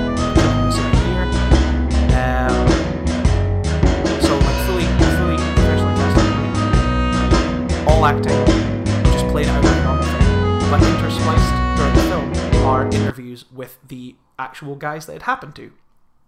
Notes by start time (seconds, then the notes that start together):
Already playing: E1 E2 B2 G#3 B3 E4 G#4
0.08 D5
0.16 E1 D#5, snare, closed hi-hat
0.35 G#1 E2 B2, kick, snare, closed hi-hat
0.74 E2 B2 C#5, snare, closed hi-hat
0.93 B1 E2 C#3 B4, kick, snare, closed hi-hat
1.32 B1, snare, closed hi-hat
1.51 C#2 E2 B2, kick, snare, closed hi-hat
1.88 C#2 E2 B2, snare, closed hi-hat
2.08 B1 B2 F#3, kick, closed hi-hat
2.46 B1 F#3 B3 D#4 F#4, closed hi-hat
2.50 snare
2.66 E2 B2 F#3, kick, snare, closed hi-hat
3.05 E2 B2 F#3, snare, closed hi-hat
3.24 F#1 F#2 C#3, kick, snare, closed hi-hat
3.64 D#2, snare, closed hi-hat
3.83 E2 F#2 C#3 F#3 A#3 C#4 F#4, kick, snare
4.04 snare
4.21 E2 F#2 C#3, snare
4.41 B1 B2 F#3, kick, snare, crash
4.79 B1, snare, closed hi-hat
4.99 D#2 B2 F#3 F#5, kick, snare, closed hi-hat
5.22 D#5
5.37 B2 F#3 C#5, snare, closed hi-hat
5.56 F#2 B2 F#3 G#3 B3 D#4 F#4 B4, kick, snare, closed hi-hat
5.60 B4
5.81 G#4
5.96 F#2, snare, closed hi-hat
6.00 F#4
6.14 G#2 B2 F#3, kick, snare, closed hi-hat
6.19 D#4
6.38 C#4
6.53 G#2 B2 F#3 D#4, snare, closed hi-hat
6.72 B1 B2 F#3, kick, snare, closed hi-hat
7.11 B1, snare, closed hi-hat
7.30 E2 B2 F#3, kick, snare, closed hi-hat
7.69 E2 B2 F#3, snare, closed hi-hat
7.88 G#2 B2 G#3, kick, snare, closed hi-hat
8.27 G#2 F#3 B3 D#4 F#4 B4, snare, closed hi-hat
8.45 G#2 B2 F#3, kick, snare, closed hi-hat
8.85 G#2 B2 F#3, snare, closed hi-hat
9.04 B1 B2 F#3 B3 D#4 F#4 B4, kick, snare, closed hi-hat
9.43 B1, snare, closed hi-hat
9.62 D#2 B2 F#3 F#5, kick, snare, closed hi-hat
9.85 D#5
10.00 B2 F#3, snare, closed hi-hat
10.04 C#5
10.19 F#2 B2 G#3, kick, snare, closed hi-hat
10.24 B4
10.44 G#4
10.60 F#2, snare, closed hi-hat
10.64 F#4
10.77 G#2 B2 F#3, kick, closed hi-hat
10.81 D#4, snare
11.00 C#4
11.16 G#2 B2 F#3, closed hi-hat
11.20 F#4, snare
11.36 B1 B2 F#3, kick, snare, closed hi-hat
11.75 B1, snare, closed hi-hat
11.93 E2 B2 F#3, kick, snare, closed hi-hat
12.32 E2 B2 F#3, snare, closed hi-hat
12.50 G#2 B2 F#3 G#3 B3 D#4 F#4 B4, kick, closed hi-hat
12.54 snare
12.91 G#2, snare, closed hi-hat